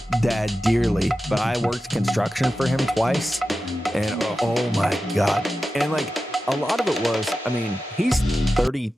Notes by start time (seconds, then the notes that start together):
Already playing: D#1
0.13 closed hi-hat, low woodblock
0.30 kick, closed hi-hat
0.48 closed hi-hat
0.66 A#1, kick, closed hi-hat, low woodblock
0.84 closed hi-hat
1.01 kick, closed hi-hat
1.11 low woodblock
1.19 closed hi-hat
1.24 closed hi-hat
1.37 D#1, kick, closed hi-hat
1.55 closed hi-hat
1.64 low woodblock
1.72 D#1, kick, closed hi-hat
1.90 closed hi-hat
2.08 kick, closed hi-hat, low woodblock
2.26 closed hi-hat
2.43 A#1, kick, snare, closed hi-hat, low woodblock
2.61 closed hi-hat
2.66 closed hi-hat
2.79 kick, snare, closed hi-hat
2.88 low woodblock
2.97 closed hi-hat
3.14 kick, snare, closed hi-hat
3.32 closed hi-hat
3.41 low woodblock
3.50 F2, kick, snare, closed hi-hat
3.68 closed hi-hat
3.85 kick, snare, closed hi-hat, low woodblock
3.99 E2
4.03 closed hi-hat
4.08 closed hi-hat
4.21 A#1, kick, snare, closed hi-hat
4.39 closed hi-hat, low woodblock
4.56 A#1, kick, snare, closed hi-hat
4.74 closed hi-hat
4.83 low woodblock
4.92 kick, snare, closed hi-hat
5.10 closed hi-hat
5.27 A#1, kick, snare, closed hi-hat
5.37 low woodblock
5.45 snare, closed hi-hat
5.50 closed hi-hat
5.63 kick, snare, closed hi-hat
5.81 snare, closed hi-hat, low woodblock
5.98 kick, snare, closed hi-hat
6.16 snare, closed hi-hat
6.34 F2, kick, closed hi-hat, low woodblock
6.52 snare, closed hi-hat
6.69 kick, snare, closed hi-hat
6.79 snare, low woodblock
6.87 snare, closed hi-hat
6.92 closed hi-hat
6.96 snare
7.05 A#1, kick, snare, closed hi-hat
7.14 snare
7.23 closed hi-hat
7.27 snare
7.32 snare, low woodblock
8.11 D#1, kick, closed hi-hat, crash, low woodblock
8.29 open hi-hat
8.34 closed hi-hat
8.47 closed hi-hat
8.56 open hi-hat, low woodblock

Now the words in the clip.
dad dearly, but I worked construction for him twice. And oh. oh my God. And like a lot of it was, I mean, he's